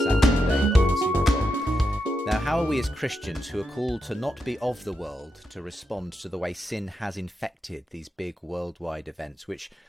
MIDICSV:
0, 0, Header, 1, 7, 480
1, 0, Start_track
1, 0, Tempo, 521739
1, 691, Time_signature, 4, 2, 24, 8
1, 7861, End_track
2, 0, Start_track
2, 0, Title_t, "Analog synth lead"
2, 0, Program_c, 0, 81
2, 0, Note_on_c, 0, 89, 103
2, 420, Note_off_c, 0, 89, 0
2, 461, Note_on_c, 0, 90, 96
2, 680, Note_off_c, 0, 90, 0
2, 700, Note_on_c, 0, 85, 114
2, 2144, Note_on_c, 0, 86, 105
2, 2157, Note_off_c, 0, 85, 0
2, 2610, Note_off_c, 0, 86, 0
2, 2615, Note_on_c, 0, 90, 112
2, 2975, Note_on_c, 0, 92, 120
2, 2988, Note_off_c, 0, 90, 0
2, 3338, Note_on_c, 0, 93, 118
2, 3352, Note_off_c, 0, 92, 0
2, 3578, Note_on_c, 0, 90, 110
2, 3592, Note_off_c, 0, 93, 0
2, 3815, Note_on_c, 0, 92, 109
2, 3829, Note_off_c, 0, 90, 0
2, 4052, Note_on_c, 0, 93, 117
2, 4066, Note_off_c, 0, 92, 0
2, 4294, Note_on_c, 0, 91, 106
2, 4308, Note_off_c, 0, 93, 0
2, 4533, Note_off_c, 0, 91, 0
2, 4539, Note_on_c, 0, 90, 116
2, 4982, Note_off_c, 0, 90, 0
2, 5018, Note_on_c, 0, 90, 111
2, 5182, Note_off_c, 0, 90, 0
2, 5205, Note_on_c, 0, 90, 76
2, 5259, Note_on_c, 0, 91, 107
2, 5273, Note_off_c, 0, 90, 0
2, 5503, Note_on_c, 0, 88, 108
2, 5517, Note_off_c, 0, 91, 0
2, 5861, Note_on_c, 0, 90, 93
2, 5875, Note_off_c, 0, 88, 0
2, 6216, Note_off_c, 0, 90, 0
2, 7861, End_track
3, 0, Start_track
3, 0, Title_t, "FM electric piano"
3, 0, Program_c, 1, 5
3, 0, Note_on_c, 1, 61, 78
3, 0, Note_on_c, 1, 65, 71
3, 0, Note_on_c, 1, 68, 75
3, 0, Note_on_c, 1, 70, 86
3, 508, Note_off_c, 1, 61, 0
3, 508, Note_off_c, 1, 65, 0
3, 509, Note_off_c, 1, 68, 0
3, 511, Note_off_c, 1, 70, 0
3, 688, Note_on_c, 1, 61, 78
3, 692, Note_on_c, 1, 65, 70
3, 694, Note_on_c, 1, 68, 67
3, 696, Note_on_c, 1, 70, 83
3, 1405, Note_off_c, 1, 61, 0
3, 1407, Note_off_c, 1, 65, 0
3, 1408, Note_off_c, 1, 68, 0
3, 1409, Note_off_c, 1, 70, 0
3, 1889, Note_on_c, 1, 61, 99
3, 1891, Note_on_c, 1, 65, 97
3, 1895, Note_on_c, 1, 68, 92
3, 1898, Note_on_c, 1, 70, 110
3, 2356, Note_off_c, 1, 61, 0
3, 2362, Note_off_c, 1, 65, 0
3, 2367, Note_on_c, 1, 61, 77
3, 2369, Note_on_c, 1, 64, 76
3, 2373, Note_off_c, 1, 68, 0
3, 2373, Note_on_c, 1, 65, 60
3, 2374, Note_off_c, 1, 70, 0
3, 2374, Note_on_c, 1, 69, 85
3, 2429, Note_off_c, 1, 65, 0
3, 2429, Note_on_c, 1, 66, 72
3, 3137, Note_off_c, 1, 61, 0
3, 3138, Note_off_c, 1, 64, 0
3, 3140, Note_off_c, 1, 69, 0
3, 3168, Note_off_c, 1, 66, 0
3, 3808, Note_on_c, 1, 61, 85
3, 3810, Note_on_c, 1, 64, 74
3, 3813, Note_on_c, 1, 66, 78
3, 3816, Note_on_c, 1, 71, 91
3, 4282, Note_off_c, 1, 66, 0
3, 4289, Note_on_c, 1, 59, 85
3, 4290, Note_off_c, 1, 61, 0
3, 4291, Note_off_c, 1, 64, 0
3, 4291, Note_on_c, 1, 62, 77
3, 4293, Note_on_c, 1, 66, 72
3, 4294, Note_off_c, 1, 71, 0
3, 4294, Note_on_c, 1, 69, 80
3, 5058, Note_off_c, 1, 59, 0
3, 5059, Note_off_c, 1, 62, 0
3, 5060, Note_off_c, 1, 66, 0
3, 5061, Note_off_c, 1, 69, 0
3, 5733, Note_on_c, 1, 59, 83
3, 5735, Note_on_c, 1, 62, 74
3, 5736, Note_on_c, 1, 66, 78
3, 5740, Note_on_c, 1, 69, 96
3, 6269, Note_off_c, 1, 59, 0
3, 6270, Note_off_c, 1, 62, 0
3, 6271, Note_off_c, 1, 66, 0
3, 6272, Note_off_c, 1, 69, 0
3, 7861, End_track
4, 0, Start_track
4, 0, Title_t, "Clean electric guitar"
4, 0, Program_c, 2, 27
4, 211, Note_on_c, 2, 58, 79
4, 302, Note_off_c, 2, 58, 0
4, 571, Note_on_c, 2, 56, 79
4, 662, Note_off_c, 2, 56, 0
4, 929, Note_on_c, 2, 66, 70
4, 1021, Note_off_c, 2, 66, 0
4, 1051, Note_on_c, 2, 65, 85
4, 1142, Note_off_c, 2, 65, 0
4, 1409, Note_on_c, 2, 61, 73
4, 1501, Note_off_c, 2, 61, 0
4, 1532, Note_on_c, 2, 63, 83
4, 1623, Note_off_c, 2, 63, 0
4, 1892, Note_on_c, 2, 61, 83
4, 1983, Note_off_c, 2, 61, 0
4, 2132, Note_on_c, 2, 58, 87
4, 2223, Note_off_c, 2, 58, 0
4, 2492, Note_on_c, 2, 57, 83
4, 2583, Note_off_c, 2, 57, 0
4, 2853, Note_on_c, 2, 66, 81
4, 2944, Note_off_c, 2, 66, 0
4, 2974, Note_on_c, 2, 62, 80
4, 3064, Note_off_c, 2, 62, 0
4, 3333, Note_on_c, 2, 61, 78
4, 3423, Note_off_c, 2, 61, 0
4, 3453, Note_on_c, 2, 62, 77
4, 3543, Note_off_c, 2, 62, 0
4, 3813, Note_on_c, 2, 61, 82
4, 3904, Note_off_c, 2, 61, 0
4, 4053, Note_on_c, 2, 57, 90
4, 4143, Note_off_c, 2, 57, 0
4, 4414, Note_on_c, 2, 55, 84
4, 4504, Note_off_c, 2, 55, 0
4, 4776, Note_on_c, 2, 67, 81
4, 4865, Note_off_c, 2, 67, 0
4, 4895, Note_on_c, 2, 66, 79
4, 4985, Note_off_c, 2, 66, 0
4, 5251, Note_on_c, 2, 61, 84
4, 5342, Note_off_c, 2, 61, 0
4, 5370, Note_on_c, 2, 62, 76
4, 5461, Note_off_c, 2, 62, 0
4, 5730, Note_on_c, 2, 61, 72
4, 5822, Note_off_c, 2, 61, 0
4, 5970, Note_on_c, 2, 59, 89
4, 6062, Note_off_c, 2, 59, 0
4, 6334, Note_on_c, 2, 55, 85
4, 6424, Note_off_c, 2, 55, 0
4, 7861, End_track
5, 0, Start_track
5, 0, Title_t, "Analog synth bass"
5, 0, Program_c, 3, 38
5, 91, Note_on_c, 3, 32, 93
5, 173, Note_off_c, 3, 32, 0
5, 212, Note_on_c, 3, 29, 100
5, 453, Note_on_c, 3, 37, 97
5, 467, Note_off_c, 3, 29, 0
5, 616, Note_off_c, 3, 37, 0
5, 691, Note_on_c, 3, 30, 107
5, 855, Note_off_c, 3, 30, 0
5, 1053, Note_on_c, 3, 30, 104
5, 1134, Note_off_c, 3, 30, 0
5, 1292, Note_on_c, 3, 32, 99
5, 1373, Note_off_c, 3, 32, 0
5, 1533, Note_on_c, 3, 34, 92
5, 1655, Note_on_c, 3, 32, 109
5, 1669, Note_off_c, 3, 34, 0
5, 1817, Note_off_c, 3, 32, 0
5, 2133, Note_on_c, 3, 34, 89
5, 2373, Note_on_c, 3, 38, 113
5, 2387, Note_off_c, 3, 34, 0
5, 2700, Note_off_c, 3, 38, 0
5, 2973, Note_on_c, 3, 38, 90
5, 3054, Note_off_c, 3, 38, 0
5, 3213, Note_on_c, 3, 38, 93
5, 3294, Note_off_c, 3, 38, 0
5, 3332, Note_on_c, 3, 50, 105
5, 3495, Note_off_c, 3, 50, 0
5, 3693, Note_on_c, 3, 38, 105
5, 3774, Note_off_c, 3, 38, 0
5, 3932, Note_on_c, 3, 37, 88
5, 4013, Note_off_c, 3, 37, 0
5, 4054, Note_on_c, 3, 38, 108
5, 4217, Note_off_c, 3, 38, 0
5, 4292, Note_on_c, 3, 31, 108
5, 4455, Note_off_c, 3, 31, 0
5, 4532, Note_on_c, 3, 31, 107
5, 4695, Note_off_c, 3, 31, 0
5, 4892, Note_on_c, 3, 31, 95
5, 4973, Note_off_c, 3, 31, 0
5, 5133, Note_on_c, 3, 35, 81
5, 5214, Note_off_c, 3, 35, 0
5, 5372, Note_on_c, 3, 37, 87
5, 5453, Note_off_c, 3, 37, 0
5, 5611, Note_on_c, 3, 35, 93
5, 5693, Note_off_c, 3, 35, 0
5, 5731, Note_on_c, 3, 37, 94
5, 5813, Note_off_c, 3, 37, 0
5, 5850, Note_on_c, 3, 38, 90
5, 5932, Note_off_c, 3, 38, 0
5, 5973, Note_on_c, 3, 43, 111
5, 6054, Note_off_c, 3, 43, 0
5, 6090, Note_on_c, 3, 31, 96
5, 6172, Note_off_c, 3, 31, 0
5, 6329, Note_on_c, 3, 38, 100
5, 6412, Note_off_c, 3, 38, 0
5, 7861, End_track
6, 0, Start_track
6, 0, Title_t, "Muted clean electric guitar strokes"
6, 451, Note_on_c, 9, 29, 50
6, 543, Note_off_c, 9, 29, 0
6, 811, Note_on_c, 9, 29, 51
6, 903, Note_off_c, 9, 29, 0
6, 1173, Note_on_c, 9, 29, 49
6, 1265, Note_off_c, 9, 29, 0
6, 2373, Note_on_c, 9, 29, 51
6, 2465, Note_off_c, 9, 29, 0
6, 2733, Note_on_c, 9, 29, 53
6, 2825, Note_off_c, 9, 29, 0
6, 4296, Note_on_c, 9, 29, 48
6, 4388, Note_off_c, 9, 29, 0
6, 4653, Note_on_c, 9, 29, 50
6, 4745, Note_off_c, 9, 29, 0
6, 6213, Note_on_c, 9, 29, 48
6, 6305, Note_off_c, 9, 29, 0
6, 7861, End_track
7, 0, Start_track
7, 0, Title_t, "Drums"
7, 87, Note_on_c, 9, 42, 54
7, 179, Note_off_c, 9, 42, 0
7, 212, Note_on_c, 9, 36, 113
7, 212, Note_on_c, 9, 39, 97
7, 217, Note_off_c, 9, 39, 0
7, 217, Note_on_c, 9, 38, 127
7, 217, Note_on_c, 9, 39, 95
7, 304, Note_off_c, 9, 36, 0
7, 309, Note_off_c, 9, 38, 0
7, 309, Note_off_c, 9, 39, 0
7, 332, Note_on_c, 9, 42, 60
7, 424, Note_off_c, 9, 42, 0
7, 453, Note_on_c, 9, 46, 81
7, 545, Note_off_c, 9, 46, 0
7, 573, Note_on_c, 9, 42, 45
7, 665, Note_off_c, 9, 42, 0
7, 692, Note_on_c, 9, 36, 116
7, 693, Note_on_c, 9, 42, 90
7, 784, Note_off_c, 9, 36, 0
7, 785, Note_off_c, 9, 42, 0
7, 815, Note_on_c, 9, 42, 60
7, 907, Note_off_c, 9, 42, 0
7, 934, Note_on_c, 9, 42, 75
7, 1026, Note_off_c, 9, 42, 0
7, 1054, Note_on_c, 9, 42, 58
7, 1146, Note_off_c, 9, 42, 0
7, 1167, Note_on_c, 9, 39, 94
7, 1174, Note_on_c, 9, 36, 127
7, 1177, Note_off_c, 9, 39, 0
7, 1177, Note_on_c, 9, 39, 93
7, 1178, Note_on_c, 9, 38, 127
7, 1266, Note_off_c, 9, 36, 0
7, 1269, Note_off_c, 9, 39, 0
7, 1270, Note_off_c, 9, 38, 0
7, 1296, Note_on_c, 9, 42, 59
7, 1388, Note_off_c, 9, 42, 0
7, 1417, Note_on_c, 9, 42, 69
7, 1509, Note_off_c, 9, 42, 0
7, 1532, Note_on_c, 9, 42, 57
7, 1624, Note_off_c, 9, 42, 0
7, 1653, Note_on_c, 9, 42, 79
7, 1655, Note_on_c, 9, 36, 112
7, 1745, Note_off_c, 9, 42, 0
7, 1747, Note_off_c, 9, 36, 0
7, 1773, Note_on_c, 9, 42, 54
7, 1865, Note_off_c, 9, 42, 0
7, 1892, Note_on_c, 9, 42, 76
7, 1984, Note_off_c, 9, 42, 0
7, 2011, Note_on_c, 9, 42, 54
7, 2103, Note_off_c, 9, 42, 0
7, 2133, Note_on_c, 9, 36, 118
7, 2133, Note_on_c, 9, 39, 94
7, 2138, Note_off_c, 9, 39, 0
7, 2138, Note_on_c, 9, 39, 93
7, 2139, Note_on_c, 9, 38, 120
7, 2225, Note_off_c, 9, 36, 0
7, 2230, Note_off_c, 9, 39, 0
7, 2231, Note_off_c, 9, 38, 0
7, 2253, Note_on_c, 9, 42, 60
7, 2345, Note_off_c, 9, 42, 0
7, 2375, Note_on_c, 9, 46, 82
7, 2467, Note_off_c, 9, 46, 0
7, 2495, Note_on_c, 9, 42, 49
7, 2587, Note_off_c, 9, 42, 0
7, 2612, Note_on_c, 9, 36, 115
7, 2612, Note_on_c, 9, 42, 96
7, 2704, Note_off_c, 9, 36, 0
7, 2704, Note_off_c, 9, 42, 0
7, 2732, Note_on_c, 9, 42, 55
7, 2824, Note_off_c, 9, 42, 0
7, 2852, Note_on_c, 9, 42, 78
7, 2944, Note_off_c, 9, 42, 0
7, 2973, Note_on_c, 9, 42, 58
7, 3065, Note_off_c, 9, 42, 0
7, 3089, Note_on_c, 9, 39, 97
7, 3094, Note_off_c, 9, 39, 0
7, 3094, Note_on_c, 9, 36, 122
7, 3094, Note_on_c, 9, 39, 93
7, 3095, Note_on_c, 9, 38, 120
7, 3186, Note_off_c, 9, 36, 0
7, 3186, Note_off_c, 9, 39, 0
7, 3187, Note_off_c, 9, 38, 0
7, 3214, Note_on_c, 9, 42, 57
7, 3306, Note_off_c, 9, 42, 0
7, 3336, Note_on_c, 9, 42, 73
7, 3428, Note_off_c, 9, 42, 0
7, 3449, Note_on_c, 9, 42, 58
7, 3541, Note_off_c, 9, 42, 0
7, 3572, Note_on_c, 9, 42, 81
7, 3574, Note_on_c, 9, 36, 117
7, 3664, Note_off_c, 9, 42, 0
7, 3666, Note_off_c, 9, 36, 0
7, 3692, Note_on_c, 9, 42, 57
7, 3784, Note_off_c, 9, 42, 0
7, 3810, Note_on_c, 9, 42, 78
7, 3902, Note_off_c, 9, 42, 0
7, 3930, Note_on_c, 9, 42, 54
7, 4022, Note_off_c, 9, 42, 0
7, 4053, Note_on_c, 9, 36, 109
7, 4054, Note_on_c, 9, 39, 96
7, 4058, Note_off_c, 9, 39, 0
7, 4058, Note_on_c, 9, 39, 97
7, 4059, Note_on_c, 9, 38, 119
7, 4145, Note_off_c, 9, 36, 0
7, 4150, Note_off_c, 9, 39, 0
7, 4151, Note_off_c, 9, 38, 0
7, 4172, Note_on_c, 9, 42, 62
7, 4264, Note_off_c, 9, 42, 0
7, 4294, Note_on_c, 9, 46, 86
7, 4386, Note_off_c, 9, 46, 0
7, 4414, Note_on_c, 9, 42, 46
7, 4506, Note_off_c, 9, 42, 0
7, 4532, Note_on_c, 9, 36, 111
7, 4532, Note_on_c, 9, 42, 92
7, 4624, Note_off_c, 9, 36, 0
7, 4624, Note_off_c, 9, 42, 0
7, 4655, Note_on_c, 9, 42, 62
7, 4747, Note_off_c, 9, 42, 0
7, 4773, Note_on_c, 9, 42, 73
7, 4865, Note_off_c, 9, 42, 0
7, 4894, Note_on_c, 9, 42, 56
7, 4986, Note_off_c, 9, 42, 0
7, 5008, Note_on_c, 9, 39, 95
7, 5014, Note_on_c, 9, 36, 122
7, 5016, Note_off_c, 9, 39, 0
7, 5016, Note_on_c, 9, 39, 98
7, 5017, Note_on_c, 9, 38, 126
7, 5106, Note_off_c, 9, 36, 0
7, 5108, Note_off_c, 9, 39, 0
7, 5109, Note_off_c, 9, 38, 0
7, 5135, Note_on_c, 9, 42, 57
7, 5227, Note_off_c, 9, 42, 0
7, 5257, Note_on_c, 9, 42, 73
7, 5349, Note_off_c, 9, 42, 0
7, 5370, Note_on_c, 9, 42, 53
7, 5462, Note_off_c, 9, 42, 0
7, 5491, Note_on_c, 9, 42, 78
7, 5494, Note_on_c, 9, 36, 127
7, 5583, Note_off_c, 9, 42, 0
7, 5586, Note_off_c, 9, 36, 0
7, 5610, Note_on_c, 9, 42, 51
7, 5702, Note_off_c, 9, 42, 0
7, 5727, Note_on_c, 9, 42, 78
7, 5819, Note_off_c, 9, 42, 0
7, 5849, Note_on_c, 9, 42, 56
7, 5941, Note_off_c, 9, 42, 0
7, 5972, Note_on_c, 9, 36, 116
7, 5975, Note_on_c, 9, 39, 97
7, 5977, Note_off_c, 9, 39, 0
7, 5977, Note_on_c, 9, 38, 116
7, 5977, Note_on_c, 9, 39, 98
7, 6064, Note_off_c, 9, 36, 0
7, 6069, Note_off_c, 9, 38, 0
7, 6069, Note_off_c, 9, 39, 0
7, 6091, Note_on_c, 9, 42, 61
7, 6183, Note_off_c, 9, 42, 0
7, 6212, Note_on_c, 9, 46, 82
7, 6304, Note_off_c, 9, 46, 0
7, 6334, Note_on_c, 9, 42, 47
7, 6426, Note_off_c, 9, 42, 0
7, 7861, End_track
0, 0, End_of_file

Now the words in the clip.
sadly the day of the Super Bowl. Now, how are we as Christians who are called to not be of the world to respond to the way sin has infected these big worldwide events, which